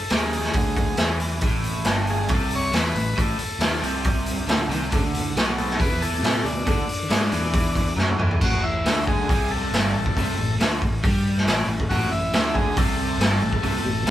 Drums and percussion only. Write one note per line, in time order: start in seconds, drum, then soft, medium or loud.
0.10 snare loud
0.10 open hi-hat medium
0.33 open hi-hat medium
0.43 snare soft
0.53 kick loud
0.53 open hi-hat medium
0.76 kick medium
0.76 open hi-hat medium
0.97 snare loud
0.97 open hi-hat medium
1.20 open hi-hat medium
1.41 kick loud
1.41 open hi-hat medium
1.64 open hi-hat medium
1.84 snare loud
1.84 open hi-hat medium
2.07 open hi-hat medium
2.28 kick loud
2.28 open hi-hat medium
2.50 open hi-hat medium
2.73 snare loud
2.73 open hi-hat medium
2.96 open hi-hat medium
3.18 kick loud
3.18 open hi-hat medium
3.39 open hi-hat medium
3.60 snare loud
3.60 open hi-hat medium
3.73 snare soft
3.83 open hi-hat medium
4.04 kick loud
4.04 open hi-hat medium
4.26 open hi-hat medium
4.49 snare loud
4.49 open hi-hat medium
4.71 open hi-hat medium
4.92 kick loud
4.92 open hi-hat medium
5.14 open hi-hat medium
5.37 snare loud
5.37 open hi-hat medium
5.58 open hi-hat soft
5.70 snare soft
5.80 kick loud
5.80 open hi-hat medium
6.02 open hi-hat medium
6.24 snare loud
6.24 open hi-hat medium
6.46 open hi-hat medium
6.67 kick loud
6.67 open hi-hat medium
6.89 open hi-hat medium
7.10 snare loud
7.10 open hi-hat medium
7.21 snare soft
7.32 open hi-hat medium
7.53 kick loud
7.53 open hi-hat medium
7.75 kick medium
7.75 open hi-hat medium
7.98 snare medium
8.08 high tom medium
8.19 mid tom medium
8.31 floor tom medium
8.41 kick loud
8.41 crash medium
8.86 snare loud
8.86 open hi-hat medium
9.07 kick medium
9.29 kick loud
9.29 open hi-hat medium
9.73 snare loud
9.73 open hi-hat medium
10.06 kick medium
10.17 kick medium
10.17 open hi-hat medium
10.60 snare loud
10.60 open hi-hat medium
10.82 kick medium
11.04 kick loud
11.04 open hi-hat medium
11.37 snare soft
11.47 snare loud
11.47 open hi-hat medium
11.80 kick medium
11.91 kick medium
11.91 open hi-hat soft
12.33 snare loud
12.33 open hi-hat medium
12.55 kick medium
12.77 kick loud
12.77 open hi-hat medium
13.21 snare loud
13.21 open hi-hat medium
13.53 kick medium
13.63 kick medium
13.63 open hi-hat medium